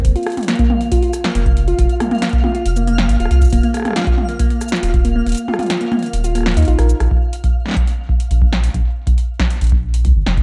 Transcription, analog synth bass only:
\new Staff \with { instrumentName = "Analog synth bass" } { \clef bass \time 4/4 \key ees \mixolydian \tempo 4 = 138 f,,16 r2 r8. f,,8. r16 | f,,16 r4. r16 f,,4 aes,,16 ees,,16 c,16 r16 | ees,,16 r2 r8. ees,,8. r16 | ees,,16 r4. r16 ees,,4 ees,16 bes,,16 bes,,16 r16 |
bes,,16 r2 r8. bes,,8. r16 | bes,,16 r4. r16 bes,,4 des,16 aes,,16 f,,16 r16 | }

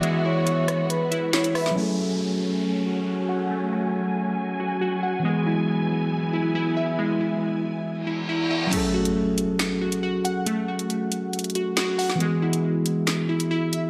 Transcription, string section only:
\new Staff \with { instrumentName = "String section" } { \time 4/4 \key fis \minor \tempo 4 = 138 << { <e fis'>1 | <fis gis''>1~ | <fis gis''>1~ | <fis gis''>1~ |
<fis gis''>1 | r1 | r1 | r1 | } \\ { <gis b>1 | <a cis'>1~ | <a cis'>1 | <b e'>1~ |
<b e'>1 | r1 | r1 | r1 | } >> }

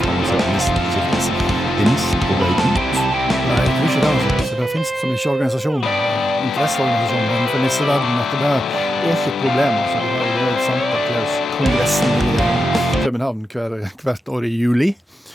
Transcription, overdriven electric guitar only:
\new Staff \with { instrumentName = "Overdriven electric guitar" } { \time 4/4 \key f \lydian \tempo 4 = 165 r8 <f' d''>8 <g' e''>8 f''2~ f''8~ | f''8 r2 b''8 a''8 g''8 | a''8 g''8 e''8 d''8 e''8 d''8 c''8 b'8 | c''8 b'8 c''2. |
d''4. r8 f''8 f''4 c''8 | c''8 b'8 c''8 d''2 r8 | d''4. r8 f''8 f''4 c''8 | c''8 b'8 c''8 d''2 r8 |
d''4. r8 f''8 f''4 c''8 | }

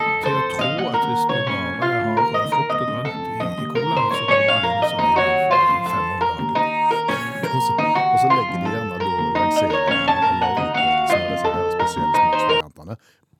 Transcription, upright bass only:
\new Staff \with { instrumentName = "Upright bass" } { \clef bass \time 4/4 \key ees \dorian \tempo 4 = 172 f,8. f,8. bes,,8 ees,8. ees,8. c,8 | bes,,8. bes,,8. d,8 ees,8. ees,8. e,8 | f,8. f,8. f,8 ees,8 f,,8 ges,,8 a,,8 | bes,,8. bes,,4~ bes,,16 ees,8 ees,4. |
f,8. f,4~ f,16 ees,8 ees,4. | bes,,8. bes,,4~ bes,,16 ees,8 ees,4. | f,8. f,4~ f,16 ees,8 ees,4. | bes,,8. bes,,4~ bes,,16 ees,8 ees,4. |
f,8. f,4~ f,16 ees,8 ees,4. | }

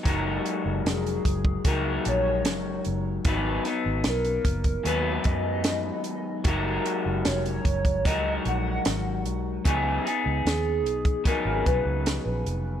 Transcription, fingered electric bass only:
\new Staff \with { instrumentName = "Fingered electric bass" } { \clef bass \time 4/4 \key fis \major \tempo 4 = 75 fis,,8 r16 fis,,16 eis,,8 fis,,8 cis,8 ais,,8 fis,,8 fis,,8 | gis,,8 r16 gis,,16 b,,8 fis,,8 dis,8 fis,4 r8 | fis,,8 r16 fis,,16 eis,,8 fis,,8 cis,8 ais,,8 gis,,8 b,,8 | cis,8 r16 cis,16 dis,8 b,,8 r16 gis,,16 b,,16 cis,8 ais,,16 eis,,8 | }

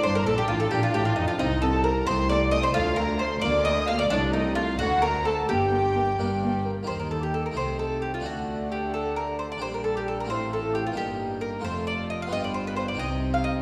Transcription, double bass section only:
\new Staff \with { instrumentName = "Double bass section" } { \clef bass \time 6/8 \key g \minor \tempo 4. = 88 g,,8 bes,,8 a,,8 bes,,8 a,,8 f,,8 | c,4. c,4. | d,4. d,4. | c,4. d,4. |
g,,4. g,,4. | ees,4. c,4. | d,2. | bes,,4. a,,4. |
g,,4. f,,4. | g,,4. c,4. | }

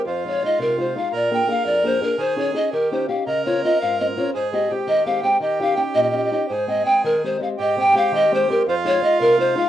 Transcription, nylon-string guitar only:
\new Staff \with { instrumentName = "Nylon-string guitar" } { \time 6/8 \key aes \major \tempo 4. = 112 f,8 <aes ees' f'>8 <aes ees' f'>8 c8 <aes ees' f'>8 <aes ees' f'>8 | bes,8 <bes d' aes'>8 <bes d' aes'>8 f,8 <bes d' aes'>8 <bes d' aes'>8 | ees8 <des' ees' aes'>8 <des' ees' aes'>8 ees8 <des' ees' g'>8 <des' ees' g'>8 | des8 <c' des' f'>8 <c' des' f'>8 aes,8 <c' des' f'>8 <c' des' f'>8 |
aes,8 <aes c' g'>8 <aes c' g'>8 ees8 <aes c' g'>8 <aes c' g'>8 | ees8 <des' ees' g'>8 <des' ees' g'>8 bes,8 <des' ees' g'>8 <des' ees' g'>8 | aes,8 <aes c' g''>8 <aes c' g''>8 ees8 <aes c' g'>8 <aes c' g'>8 | aes,8 <aes c' g'>8 <aes c' g'>8 ees8 <aes c' g'>8 <aes c' g'>8 |
f,8 <aes ees' f'>8 <aes ees' f'>8 c8 <aes ees' f'>8 <aes ees' f'>8 | }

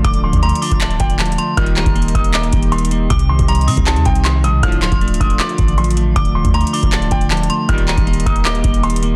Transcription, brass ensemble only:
\new Staff \with { instrumentName = "Brass ensemble" } { \clef bass \time 4/4 \key d \phrygian \tempo 4 = 157 r1 | <bes, ees g>8. r2. r16 | r1 | <a, d f>8. r2. r16 |
r1 | <bes, ees g>8. r2. r16 | }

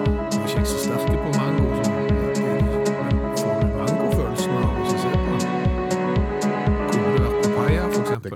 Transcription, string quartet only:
\new Staff \with { instrumentName = "String quartet" } { \time 4/4 \key a \major \tempo 4 = 118 << { <gis e'>1~ | <gis e'>1 | <a fis'>1 | <gis e'>1 | } \\ { cis1~ | cis1 | <d b>1~ | <d b>1 | } >> }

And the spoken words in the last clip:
nå er ikke jeg så sterke på mango sånn. Det men får du mangofølelsen av å se på den? Kunne det vært papaya, for Det eksempel?